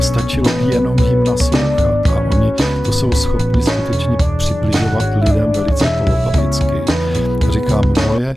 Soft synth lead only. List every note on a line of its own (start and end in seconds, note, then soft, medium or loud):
0.00 0.42 C#5 loud
0.46 0.95 B4 medium
0.99 1.37 B4 medium
1.41 1.46 C#5 medium
1.53 2.02 D5 loud
2.08 2.56 C#5 loud
2.61 3.10 B4 medium
3.13 3.70 B4 loud
3.68 4.23 C#5 loud
4.21 4.75 D5 loud
4.74 5.23 F#5 loud
5.21 5.32 E5 medium
5.31 5.73 D5 loud
5.71 5.82 C#5 medium
5.84 6.39 E5 loud
6.38 6.92 C#5 loud
6.90 7.42 B4 loud
7.42 7.92 B4 medium
7.97 8.18 C#5 loud